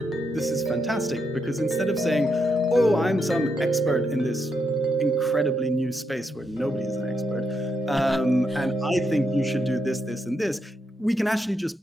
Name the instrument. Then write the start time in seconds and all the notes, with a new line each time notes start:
marimba
Already playing: C3 D#3
0.00 F4 A4
0.12 A#3 G4 A#4
0.38 D#3 G4 C5
0.66 A#3 A#4 D5
0.92 D#3 F4 A4
1.17 C3 G4 A#4
1.43 F4
1.58 A4 C5
1.71 A#3 G4 A#4
1.97 F3 A#4 D#5
2.04 A#4 D#5
2.12 A#4 D#5
2.20 A#4 D#5
2.25 A#3 A#4 D#5
2.34 A#4 D#5
2.41 A#4 D#5
2.49 F3 A#4 D#5
2.56 A#4 D#5
2.64 D#5
2.68 A#4
2.76 A#2 D4 G4
3.03 D3
3.18 F4 A4
3.30 C4 G4 A#4
3.57 D3 F4 C5
3.88 A#3 F4 A4
4.19 D3 D#4 G4
4.52 C3 G4 C5
4.59 G4 C5
4.66 G4 C5
4.74 G4 C5
4.81 D#4 G4 C5
4.88 G4
4.92 G4 C5
5.00 G4 C5
5.06 G4 C5
5.13 G4 C5
5.19 D4 C5
5.25 G4 C5
5.34 G4 C5
5.41 G4 C5
5.52 D#3
5.85 C4
6.21 D#3
6.56 C3 G3 D#4 G4 C5 D#5
6.64 C3 G3 D#4 G4 C5 D#5
6.70 D#4 G4 C5 D#5
6.74 C3 G3 D#5
6.79 D#4 G4 C5
6.83 C3 G3 C5 D#5
6.87 D#4 G4 D#5
6.92 C3 G3 D#4 G4 C5
6.98 G3 D#4 G4 C5 D#5
7.04 C3 G4 D#5
7.09 G3 D#4 C5 D#5
7.15 C3 G3 D#4 G4 C5 D#5
7.22 C3 D#4 G4 C5 D#5
7.27 G3 D#4 G4 C5 D#5
7.32 C3 G4 D#5
7.36 G3 D#4 C5
7.42 C3 G3 G4 D#5
7.46 D#4 C5 D#5
7.50 C3 D#4 G4 C5
7.55 G3 G4 D#5
7.60 C3 D#4 C5 D#5
7.64 C3 G3 D#4 G4
7.68 G4 C5 D#5
7.74 C3 G3 D#4 C5 D#5
7.78 G3 D#4 G4 D#5
7.84 C3 G4 C5
7.89 G3 D#4 G4 C5 D#5
7.95 C3 G3 D#4 D#5
7.99 G4 C5 D#5
8.04 C3 D#4 G4
8.08 G3 D#4 C5 D#5
8.13 C3 G4 C5 D#5
8.18 G3 D#4 G4
8.22 C3 C5 D#5
8.26 G3 D#4 G4 D#5
8.31 C3 D#4 G4 C5
8.36 C3 G3 D#5
8.40 D#4 G4 C5 D#5
8.45 C3 G3 D#4 C5
8.49 G4 D#5
8.54 C3 G3 D#4 G4 C5 D#5
8.62 C3 G3 D#4 G4 C5 D#5
8.69 G3 D#4 G4 C5 D#5
8.76 C3 D#4 G4 C5 D#5
8.81 G3 D#4 D#5
8.85 C3 G3 G4 C5 D#5
8.93 C3 D#4 G4 C5 D#5
8.97 G3 D#4 G4 C5
9.02 C3 G3 D#5
9.07 D#4 G4 C5 D#5
9.13 C3 G3 D#4 G4 C5 D#5
9.20 C3 G3 D#4 G4 C5 D#5
9.28 C3 G3 D#4 G4 C5 D#5
9.35 D#4 G4 C5 D#5
9.40 C3 G3 G4 D#5
9.46 D#4 G4 C5 D#5
9.50 C3 G3 D#4 C5
9.56 C3 G3 G4 D#5
9.60 D#4 G4 C5 D#5
9.67 C3 G3 D#4 G4 C5 D#5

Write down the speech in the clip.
this is fantastic because instead of saying, oh, I'm some expert in this incredibly new space where nobody is an expert, um, and I think you should do this, this, and this, we can actually just